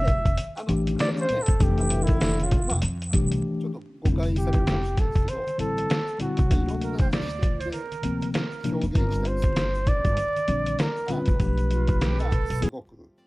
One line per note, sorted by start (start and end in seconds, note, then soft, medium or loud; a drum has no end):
0.00 0.22 F1 loud
0.00 0.57 E5 loud
0.07 kick medium
0.07 closed hi-hat medium
0.07 low conga medium
0.07 shaker soft
0.25 0.36 F1 medium
0.25 kick medium
0.25 closed hi-hat soft
0.25 shaker medium
0.37 closed hi-hat loud
0.37 high conga soft
0.37 shaker medium
0.57 closed hi-hat soft
0.57 shaker soft
0.68 0.93 A1 medium
0.68 1.25 E3 medium
0.68 1.25 A3 medium
0.68 1.25 D4 medium
0.68 1.26 G4 medium
0.68 closed hi-hat medium
0.68 shaker soft
0.87 closed hi-hat medium
0.87 high conga medium
0.87 shaker soft
0.99 1.09 D5 loud
0.99 snare loud
0.99 closed hi-hat medium
0.99 shaker medium
1.17 shaker soft
1.21 1.44 C5 loud
1.29 closed hi-hat medium
1.29 low conga medium
1.29 shaker medium
1.43 1.64 A4 medium
1.43 closed hi-hat medium
1.48 1.58 G1 medium
1.48 kick medium
1.48 shaker medium
1.60 2.66 F1 medium
1.60 2.36 E3 medium
1.60 2.37 A3 medium
1.60 2.37 D4 medium
1.60 2.05 G4 medium
1.60 2.37 A4 medium
1.60 kick loud
1.60 closed hi-hat loud
1.60 shaker medium
1.78 closed hi-hat soft
1.78 shaker medium
1.90 closed hi-hat medium
1.90 low conga medium
1.90 shaker soft
2.03 2.45 E4 medium
2.03 closed hi-hat medium
2.09 kick loud
2.09 shaker soft
2.21 snare loud
2.21 closed hi-hat medium
2.21 shaker medium
2.39 closed hi-hat soft
2.39 high conga medium
2.39 shaker soft
2.44 2.74 F4 medium
2.51 kick medium
2.51 closed hi-hat medium
2.51 low conga medium
2.51 shaker medium
2.70 2.81 F1 medium
2.70 closed hi-hat soft
2.70 shaker medium
2.82 3.15 F2 loud
2.82 closed hi-hat loud
2.82 high conga soft
2.82 shaker medium
3.01 closed hi-hat soft
3.01 shaker soft
3.12 3.38 C2 medium
3.12 3.69 E3 medium
3.12 3.70 A3 medium
3.12 3.70 D4 medium
3.12 3.70 G4 medium
3.12 kick medium
3.12 closed hi-hat medium
3.12 shaker soft
3.31 closed hi-hat medium
3.31 high conga medium
3.31 shaker soft
4.05 5.11 F1 medium
4.05 4.81 D3 medium
4.05 4.81 G3 medium
4.05 4.82 C4 medium
4.05 4.14 D4 medium
4.05 kick loud
4.05 closed hi-hat medium
4.05 shaker medium
4.13 4.85 E4 medium
4.23 closed hi-hat soft
4.23 shaker soft
4.36 5.01 G4 medium
4.36 closed hi-hat medium
4.36 shaker soft
4.53 kick medium
4.53 closed hi-hat soft
4.53 shaker soft
4.67 snare loud
4.67 closed hi-hat medium
4.67 shaker medium
4.85 shaker soft
4.97 5.31 A4 medium
4.97 kick medium
4.97 closed hi-hat medium
4.97 low conga medium
4.97 shaker medium
5.15 5.26 F1 medium
5.15 kick medium
5.15 closed hi-hat soft
5.15 shaker soft
5.28 5.59 C5 loud
5.28 closed hi-hat loud
5.28 high conga soft
5.28 shaker medium
5.47 closed hi-hat soft
5.47 high conga soft
5.47 shaker soft
5.58 5.83 A1 medium
5.58 5.96 D3 medium
5.58 5.96 G3 medium
5.58 5.97 C4 medium
5.58 5.97 E4 medium
5.58 6.17 A4 loud
5.58 closed hi-hat medium
5.58 shaker soft
5.77 closed hi-hat medium
5.77 high conga medium
5.77 shaker soft
5.90 snare loud
5.90 closed hi-hat medium
5.90 shaker medium
6.08 shaker soft
6.19 6.40 D3 medium
6.19 6.40 G3 medium
6.19 6.41 C4 medium
6.19 6.41 E4 medium
6.19 7.09 F#4 medium
6.19 closed hi-hat medium
6.19 low conga medium
6.19 shaker soft
6.37 6.49 C2 medium
6.37 kick medium
6.37 closed hi-hat medium
6.37 shaker soft
6.49 7.69 D2 medium
6.49 7.26 C3 medium
6.49 7.26 F#3 medium
6.49 7.26 A#3 medium
6.49 7.27 D4 medium
6.49 kick loud
6.49 closed hi-hat loud
6.49 shaker medium
6.68 closed hi-hat soft
6.68 shaker soft
6.81 6.98 A#4 medium
6.81 closed hi-hat medium
6.81 shaker soft
6.98 7.11 C5 medium
6.98 kick loud
6.98 closed hi-hat soft
6.98 shaker soft
7.11 7.62 D5 medium
7.11 snare loud
7.11 closed hi-hat medium
7.11 shaker medium
7.30 shaker soft
7.42 kick medium
7.42 closed hi-hat medium
7.42 low conga medium
7.42 shaker medium
7.60 7.72 C5 medium
7.60 closed hi-hat soft
7.60 shaker soft
7.72 8.30 A#4 medium
7.72 closed hi-hat loud
7.72 high conga soft
7.72 shaker medium
7.92 closed hi-hat soft
7.92 high conga soft
7.92 shaker soft
8.02 8.28 D2 medium
8.02 8.41 C3 medium
8.02 8.41 F3 medium
8.02 8.42 A#3 medium
8.02 8.42 C4 medium
8.02 closed hi-hat medium
8.02 shaker soft
8.21 closed hi-hat medium
8.21 high conga soft
8.21 shaker soft
8.34 8.80 A#4 medium
8.34 snare loud
8.34 closed hi-hat medium
8.34 shaker medium
8.52 shaker soft
8.64 8.85 C3 medium
8.64 8.85 F3 medium
8.64 8.85 A#3 medium
8.64 8.86 D4 medium
8.64 closed hi-hat medium
8.64 low conga medium
8.64 shaker soft
8.81 8.93 F1 medium
8.81 closed hi-hat soft
8.81 shaker soft
8.94 10.01 G1 loud
8.94 9.71 D3 medium
8.94 9.71 G3 medium
8.94 9.71 C4 medium
8.94 9.72 F4 medium
8.94 9.29 A#4 medium
8.94 kick loud
8.94 closed hi-hat medium
8.94 shaker medium
9.12 closed hi-hat soft
9.12 shaker medium
9.25 9.90 C5 loud
9.25 closed hi-hat medium
9.25 shaker soft
9.42 kick loud
9.42 closed hi-hat soft
9.42 shaker soft
9.56 snare loud
9.56 closed hi-hat medium
9.56 shaker medium
9.74 shaker soft
9.86 10.83 D5 loud
9.86 kick medium
9.86 closed hi-hat medium
9.86 low conga medium
9.86 shaker soft
10.05 10.15 G1 medium
10.05 kick medium
10.05 closed hi-hat soft
10.05 shaker soft
10.17 closed hi-hat loud
10.17 high conga soft
10.17 shaker medium
10.36 closed hi-hat soft
10.36 high conga soft
10.36 shaker soft
10.47 10.73 A#1 medium
10.47 10.86 D3 medium
10.47 10.86 G3 medium
10.47 10.86 C4 medium
10.47 10.86 D4 medium
10.47 closed hi-hat medium
10.47 shaker soft
10.66 closed hi-hat medium
10.66 high conga medium
10.66 shaker soft
10.79 11.13 A#4 medium
10.79 snare loud
10.79 closed hi-hat medium
10.79 shaker medium
10.96 shaker soft
11.08 11.29 D3 medium
11.08 11.30 G3 medium
11.08 11.30 C4 medium
11.08 11.30 F4 medium
11.08 12.69 B4 medium
11.08 closed hi-hat medium
11.08 low conga medium
11.08 shaker soft
11.26 11.38 A1 medium
11.26 kick medium
11.26 closed hi-hat medium
11.26 shaker soft
11.39 12.46 B1 loud
11.39 12.16 F3 medium
11.39 12.16 A3 medium
11.39 12.16 D4 medium
11.39 12.17 G4 medium
11.39 kick loud
11.39 closed hi-hat medium
11.39 shaker medium
11.58 closed hi-hat soft
11.58 shaker soft
11.71 12.03 F4 medium
11.71 closed hi-hat medium
11.71 shaker soft
11.88 kick loud
11.88 closed hi-hat medium
11.88 shaker soft
12.01 12.21 G4 medium
12.01 snare loud
12.01 closed hi-hat medium
12.01 shaker medium
12.19 12.65 A4 medium
12.19 closed hi-hat soft
12.19 shaker soft
12.32 kick medium
12.32 closed hi-hat medium
12.32 low conga medium
12.32 shaker medium
12.50 12.60 B1 medium
12.50 closed hi-hat soft
12.50 shaker soft
12.61 12.69 E2 loud
12.61 12.69 F#3 medium
12.61 12.69 B3 medium
12.61 12.69 E4 medium
12.61 12.69 G#4 medium
12.61 closed hi-hat loud
12.61 high conga soft
12.61 shaker medium